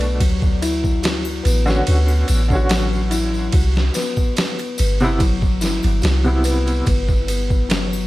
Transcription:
Already playing: B1 B2 A3 B3 D4 E4 F#4
0.00 ride, tambourine
0.20 D2 F#3, kick, ride, tambourine
0.42 kick, tambourine
0.62 E4, ride, tambourine
0.84 kick, tambourine
1.03 F#4, snare, ride, tambourine
1.25 tambourine, triangle
1.43 A1 B3, ride, tambourine
1.66 D3 C#4 F#4, snare, tambourine
1.86 D2 B3, ride, tambourine
2.08 tambourine, triangle
2.27 A1 B3, ride, tambourine
2.48 D3 C#4, kick, tambourine
2.55 F#4
2.69 F#3, snare, ride, tambourine
2.93 tambourine
3.10 E4, ride, tambourine
3.34 tambourine
3.52 C2 F#4, kick, ride, tambourine
3.75 snare, tambourine
3.94 B3, snare, ride, tambourine
4.16 kick, tambourine, triangle
4.36 B3, snare, ride, tambourine
4.59 ride, tambourine, triangle
4.78 G1 B3, ride, tambourine
5.00 C3 B3 E4, tambourine
5.19 F#3, kick, ride, tambourine
5.42 kick, tambourine
5.61 E4, snare, ride, tambourine
5.83 G1, ride, tambourine, triangle
6.02 C2 F#4, snare, ride, tambourine
6.24 C3 B3 E4, tambourine
6.44 B3, ride, tambourine
6.67 ride, tambourine
6.85 G1 B3, kick, ride, tambourine
7.08 kick, tambourine
7.27 B3, ride, tambourine
7.50 kick, tambourine
7.69 F#3, snare, ride, tambourine
7.93 tambourine, triangle

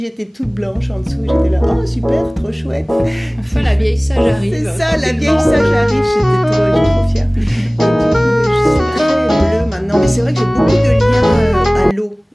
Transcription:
0.43 A#1
0.75 B1
1.06 C#2
1.27 B3 D#4 E4 C#5
1.60 A#3 E4 G#4 A#4
1.71 A#1
2.03 A#3 E4 G#4 C#5
2.25 muted upright bass stroke
2.36 D#2
2.88 A#3 E4 G#4 C#5, muted upright bass stroke
3.00 A#1
3.52 B1
3.63 C#2
4.16 A#3 E4 G#4 C#5
4.27 A#1
4.92 D#2
5.27 D#4
5.45 A1 G#2 B3 F#4 A#4 C#5
5.56 G#1 A#4, open hi-hat
5.88 G#4, closed hi-hat
6.08 muted upright bass stroke
6.19 B1, open hi-hat
6.24 F#4
6.44 D#4
6.52 cross-stick, closed hi-hat
6.72 E3 A#3 D#4 E4 G#4
6.84 F#1, open hi-hat
7.15 closed hi-hat
7.47 A#1, open hi-hat
7.78 E3 A#3 D#4 G#4, cross-stick, closed hi-hat
8.00 A#1, open hi-hat
8.11 B1 A#4, open hi-hat
8.43 G#4, closed hi-hat
8.64 D#3 B3 C#4 G#4, open hi-hat
8.75 D#2, open hi-hat
8.80 F#4
8.96 D#4, snare
9.08 cross-stick, closed hi-hat
9.28 D3 G#3 C#4 E4 G#4, snare, open hi-hat
9.39 E2, open hi-hat
9.60 kick
9.71 closed hi-hat
9.92 D3 G#3 C#4 F#4, open hi-hat
10.02 B1, open hi-hat
10.36 F#4, cross-stick, closed hi-hat
10.55 A#1 E3 A3 C#4 D#4
10.67 A1 C#5, snare, open hi-hat
10.89 kick
10.99 B4, closed hi-hat
11.11 snare
11.20 E2 E3 A3 C#4 G#4, snare
11.31 E1 A4, open hi-hat
11.53 F#4
11.64 G#4, cross-stick, closed hi-hat
11.83 E3 A#3 C#4 F#4

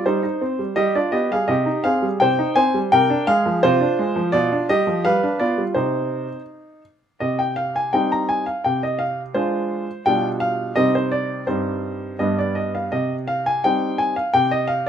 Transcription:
0.06 G3 D#4 C5
0.23 D#4
0.41 C4
0.59 G3
0.76 G3 G4 D#5
0.95 D4 F4 D5
1.12 B3 G4 D#5
1.31 G3 G#4 F5
1.48 C3 G4 D#5
1.66 D#4
1.84 C4 G#4 F5
2.02 G3
2.20 C3 C5 G5
2.39 D#4
2.56 C4 C5 G#5
2.74 G3
2.92 C3 A#4 G5
3.10 D4
3.27 G#3 G#4 F5
3.46 F3
3.63 C3 F4 C5
3.81 D4
3.99 G#3
4.16 F3
4.32 B2 F4 D5
4.52 D4
4.69 G3 G4 D#5
4.87 F3
5.05 G3 B4 F5
5.23 D4
5.39 B3 F4 D5
5.58 G3
5.74 C3 C4 D#4 C5
7.20 C3 D#5
7.39 G5
7.56 F5
7.76 G#5
7.93 G3 C4 D#4 G5
8.12 A#5
8.29 G#5
8.46 F5
8.64 C3 G5
8.83 D#5
8.99 F5
9.34 G#3 D4 F4 C5
10.06 B2 G3 D4 F4 G5
10.40 F5
10.76 C3 G3 C4 D#4 D#5
10.95 C5
11.12 D5
11.47 G2 G3 C4 D#4 C5
12.19 G2 G3 B3 D4 D#5
12.39 D5
12.55 D#5
12.75 F5
12.92 C3 D#5
13.28 F5
13.46 G#5
13.64 G3 C4 D#4 G5
13.98 G#5
14.16 F5
14.34 C3 G5
14.51 D#5
14.68 F5

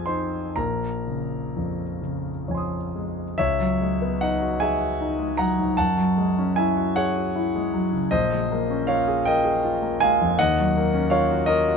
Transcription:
Already playing: F2 F3 G#4 G#5
0.06 C4 D#4 C5 C6
0.56 A#1 A#4 A#5
1.07 C#3
1.56 F2
2.02 C#3
2.48 F2 C#5 G#5
2.55 C6 D#6
2.96 G#3
3.38 C#2 C#5 E5
3.60 F#3
3.81 G#3
4.02 B3
4.21 D#4 D#5 F#5
4.42 F#4
4.60 G#4 E5 G#5
4.81 F#4
5.01 D#4
5.19 G#3
5.37 F#3 F#5 A#5
5.59 G#2
5.77 F#2 F#5 A5
5.97 F#3
6.17 G#3
6.39 C#4
6.56 E4 E5 G#5
6.77 F#4
6.96 G#4 C#5 F#5
7.17 F#4
7.36 E4
7.55 G#3
7.74 F#3
7.93 C#3
8.11 A#1 C5 D#5
8.32 G#3
8.51 A#3
8.70 C#4
8.87 F4 C#5 F5
9.08 G#4
9.25 A#4 D#5 G5
9.45 G#4
9.64 F4
9.82 A#3
10.00 G#3 F5 G#5
10.21 F2
10.39 D#2 D#5 F#5
10.59 F#3
10.77 A#3
10.94 C#4
11.10 F4 C#5 F5
11.31 F#4
11.46 F4 A#4 D#5
11.68 F#4

